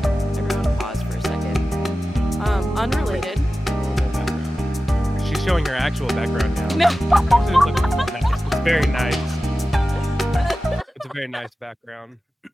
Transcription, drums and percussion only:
0.04 kick loud
0.04 shaker medium
0.20 shaker medium
0.34 shaker medium
0.50 finger snap medium
0.50 cross-stick loud
0.50 shaker medium
0.64 kick loud
0.64 shaker medium
0.80 finger snap medium
0.80 cross-stick medium
0.80 shaker soft
0.95 shaker soft
1.11 shaker medium
1.24 finger snap medium
1.24 cross-stick loud
1.24 shaker medium
1.41 shaker soft
1.55 finger snap medium
1.55 kick medium
1.55 cross-stick loud
1.55 shaker medium
1.72 shaker medium
1.85 finger snap medium
1.85 cross-stick medium
1.85 shaker medium
2.02 shaker soft
2.16 kick loud
2.16 shaker soft
2.32 shaker loud
2.46 kick loud
2.46 shaker medium
2.62 shaker medium
2.76 shaker medium
2.92 finger snap medium
2.92 kick medium
2.92 cross-stick loud
2.92 shaker medium
3.06 shaker medium
3.23 finger snap medium
3.23 cross-stick medium
3.23 shaker soft
3.36 kick medium
3.36 shaker soft
3.53 shaker medium
3.67 finger snap medium
3.67 cross-stick medium
3.67 shaker medium
3.83 shaker soft
3.97 finger snap medium
3.97 kick medium
3.97 cross-stick medium
3.97 shaker medium
4.14 shaker medium
4.27 finger snap medium
4.27 cross-stick medium
4.27 shaker medium
4.44 shaker soft
4.59 shaker soft
4.74 shaker loud
4.88 kick loud
4.88 shaker medium
5.04 shaker medium
5.19 shaker medium
5.35 finger snap medium
5.35 cross-stick loud
5.35 shaker loud
5.49 kick loud
5.49 shaker medium
5.65 finger snap medium
5.65 cross-stick medium
5.65 shaker soft
5.80 shaker soft
5.96 shaker medium
6.09 finger snap medium
6.09 cross-stick medium
6.09 shaker medium
6.26 shaker soft
6.39 finger snap medium
6.39 kick medium
6.39 cross-stick medium
6.39 shaker medium
6.56 shaker medium
6.70 snare medium
6.70 shaker medium
6.87 snare medium
6.87 shaker medium
7.01 shaker soft
7.10 floor tom loud
7.17 shaker loud
7.31 kick loud
7.31 shaker medium
7.46 shaker medium
7.61 shaker medium
7.77 finger snap medium
7.77 kick loud
7.77 cross-stick loud
7.77 shaker medium
7.91 shaker medium
8.08 finger snap medium
8.08 cross-stick medium
8.08 shaker soft
8.21 kick medium
8.21 shaker soft
8.39 shaker medium
8.52 finger snap medium
8.52 cross-stick loud
8.52 shaker medium
8.69 shaker soft
8.82 finger snap medium
8.82 kick medium
8.82 cross-stick loud
8.82 shaker medium
8.99 shaker medium
9.13 finger snap medium
9.13 cross-stick loud
9.13 clap loud
9.13 shaker medium
9.29 shaker medium
9.44 shaker medium
9.59 shaker loud
9.73 kick loud
9.73 shaker medium
9.89 shaker medium
10.04 shaker medium
10.19 finger snap medium
10.19 cross-stick loud
10.19 shaker medium
10.33 kick loud
10.33 shaker medium
10.50 finger snap medium
10.50 cross-stick loud
10.50 shaker soft
10.64 shaker soft

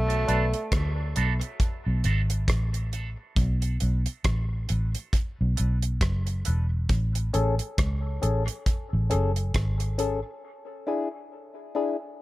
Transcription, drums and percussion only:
0.10 closed hi-hat soft
0.28 closed hi-hat medium
0.54 closed hi-hat medium
0.72 kick loud
0.72 cross-stick loud
0.72 closed hi-hat medium
1.16 closed hi-hat medium
1.41 closed hi-hat medium
1.60 kick loud
1.60 closed hi-hat medium
2.04 closed hi-hat medium
2.30 closed hi-hat medium
2.48 kick loud
2.48 cross-stick loud
2.48 closed hi-hat medium
2.74 closed hi-hat soft
2.93 closed hi-hat medium
3.36 kick loud
3.36 closed hi-hat medium
3.62 closed hi-hat medium
3.80 closed hi-hat medium
4.06 closed hi-hat medium
4.24 kick loud
4.24 cross-stick loud
4.24 closed hi-hat medium
4.69 closed hi-hat medium
4.95 closed hi-hat medium
5.13 kick loud
5.13 closed hi-hat medium
5.57 closed hi-hat medium
5.82 closed hi-hat medium
6.01 kick loud
6.01 cross-stick loud
6.01 closed hi-hat medium
6.27 closed hi-hat soft
6.45 closed hi-hat medium
6.89 kick loud
6.89 closed hi-hat medium
7.15 closed hi-hat medium
7.34 closed hi-hat medium
7.59 closed hi-hat medium
7.78 kick loud
7.78 cross-stick loud
7.78 closed hi-hat medium
8.23 closed hi-hat medium
8.48 closed hi-hat medium
8.66 kick medium
8.66 closed hi-hat medium
9.11 closed hi-hat medium
9.36 closed hi-hat medium
9.54 kick loud
9.54 cross-stick loud
9.54 closed hi-hat medium
9.80 closed hi-hat soft
9.99 closed hi-hat medium

